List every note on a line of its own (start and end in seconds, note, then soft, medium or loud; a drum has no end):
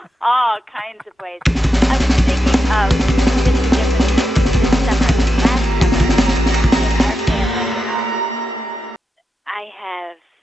1.45 1.99 A1 loud
1.45 7.23 A3 medium
1.45 4.33 C4 medium
1.45 4.33 G4 medium
1.45 4.33 B4 medium
1.45 kick loud
1.45 ride medium
1.55 snare soft
1.64 kick medium
1.64 ride medium
1.73 snare soft
1.82 snare loud
1.82 ride medium
1.92 snare soft
2.00 2.75 B1 loud
2.00 snare soft
2.00 ride medium
2.09 snare soft
2.18 kick loud
2.18 ride medium
2.27 snare soft
2.37 ride medium
2.46 snare soft
2.54 snare loud
2.54 ride loud
2.64 snare medium
2.73 2.89 A1 medium
2.73 ride medium
2.90 3.44 A1 loud
2.90 kick loud
2.90 ride medium
2.99 snare soft
3.08 kick loud
3.08 ride medium
3.18 snare medium
3.27 snare loud
3.27 ride medium
3.36 snare medium
3.45 4.17 B1 loud
3.45 kick medium
3.45 ride medium
3.54 snare soft
3.64 ride medium
3.72 snare loud
3.72 ride medium
3.81 snare soft
3.90 ride medium
3.99 snare medium
4.08 ride medium
4.18 snare medium
4.18 ride medium
4.35 4.89 G1 loud
4.35 7.24 A#3 medium
4.35 7.24 F4 medium
4.35 7.24 G4 medium
4.35 7.28 A#5 medium
4.35 kick loud
4.35 ride medium
4.45 snare soft
4.53 kick medium
4.53 ride medium
4.63 snare soft
4.72 snare loud
4.72 ride medium
4.82 snare soft
4.91 5.65 A1 loud
4.91 snare soft
4.91 ride medium
5.01 snare medium
5.09 kick loud
5.09 ride medium
5.19 snare soft
5.27 ride medium
5.38 snare soft
5.45 snare loud
5.45 ride medium
5.55 snare medium
5.64 5.80 G1 medium
5.64 ride medium
5.81 6.35 G1 loud
5.81 kick loud
5.81 ride medium
5.92 snare soft
6.00 kick loud
6.00 ride medium
6.09 snare medium
6.18 snare loud
6.18 ride medium
6.28 snare medium
6.36 7.08 A1 loud
6.36 ride medium
6.46 snare soft
6.54 ride medium
6.64 kick medium
6.72 snare loud
6.72 ride medium
6.82 snare soft
6.90 ride medium
7.00 snare loud
7.00 ride medium
7.08 snare soft
7.19 ride medium
7.27 7.44 A1 loud
7.27 kick loud
7.27 crash medium